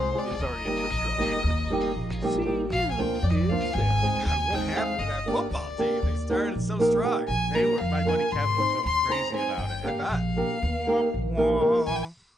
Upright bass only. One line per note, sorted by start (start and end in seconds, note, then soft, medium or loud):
0.00 0.10 C2 medium
0.39 0.71 D#2 medium
0.91 1.23 A#1 medium
1.44 1.75 D#2 loud
1.96 2.40 A#1 medium
2.70 3.01 A#1 medium
3.22 3.54 F2 loud
3.75 4.06 G#1 loud
4.26 4.70 D#2 medium
4.99 5.30 G1 medium
5.51 5.82 D2 medium
6.02 6.34 D#2 medium
6.55 6.99 A#1 medium
7.28 7.60 A#1 medium
7.81 8.12 F2 medium
8.32 8.64 G#1 medium
8.85 9.29 D#2 medium
9.58 9.89 G1 medium
10.09 10.40 A#1 medium
10.62 10.93 D#2 medium
11.14 11.57 A#1 medium
11.87 12.05 A#1 medium